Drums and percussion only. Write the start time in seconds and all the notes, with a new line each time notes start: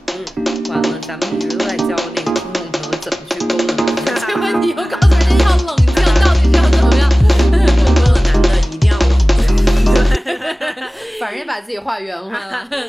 0.08 snare, closed hi-hat
0.27 closed hi-hat
0.46 snare, closed hi-hat
0.56 closed hi-hat
0.65 closed hi-hat
0.84 snare, closed hi-hat
1.03 closed hi-hat
1.22 snare, closed hi-hat
1.41 closed hi-hat
1.50 closed hi-hat
1.60 snare
1.69 closed hi-hat
1.79 closed hi-hat
1.98 snare, closed hi-hat
2.17 snare, closed hi-hat
2.27 closed hi-hat
2.36 snare, closed hi-hat
2.55 snare, closed hi-hat
2.74 snare, closed hi-hat
2.83 closed hi-hat
2.93 snare
3.02 closed hi-hat
3.12 snare, closed hi-hat
3.31 snare, closed hi-hat
3.40 closed hi-hat
3.50 snare, closed hi-hat
3.59 snare, closed hi-hat
3.69 snare, closed hi-hat
3.78 snare, closed hi-hat
3.88 snare, closed hi-hat
3.97 snare
4.07 snare, closed hi-hat
4.16 snare
5.02 kick, closed hi-hat
5.11 snare
5.21 snare, closed hi-hat
5.30 closed hi-hat
5.40 snare, closed hi-hat
5.49 snare
5.59 closed hi-hat
5.68 closed hi-hat
5.78 kick, closed hi-hat
5.88 snare
5.97 snare, closed hi-hat
6.06 snare, closed hi-hat
6.16 snare, closed hi-hat
6.25 snare, closed hi-hat
6.35 snare, closed hi-hat
6.44 closed hi-hat
6.54 snare, closed hi-hat
6.63 snare
6.73 snare, closed hi-hat
6.82 closed hi-hat
6.92 snare, closed hi-hat
7.01 snare
7.11 snare, closed hi-hat
7.20 kick
7.30 snare, closed hi-hat
7.39 snare, closed hi-hat
7.68 snare, closed hi-hat
7.78 snare
7.87 snare, closed hi-hat
7.96 snare, closed hi-hat
8.06 kick, closed hi-hat
8.15 snare
8.25 snare, closed hi-hat
8.34 closed hi-hat
8.44 snare, closed hi-hat
8.53 snare
8.63 closed hi-hat
8.72 closed hi-hat
8.82 kick, closed hi-hat
8.91 snare
9.01 snare, closed hi-hat
9.10 snare
9.20 closed hi-hat
9.29 snare, closed hi-hat
9.39 snare
9.48 closed hi-hat
9.58 closed hi-hat
9.67 snare, closed hi-hat
9.77 snare
9.86 closed hi-hat
9.96 snare, closed hi-hat
10.05 snare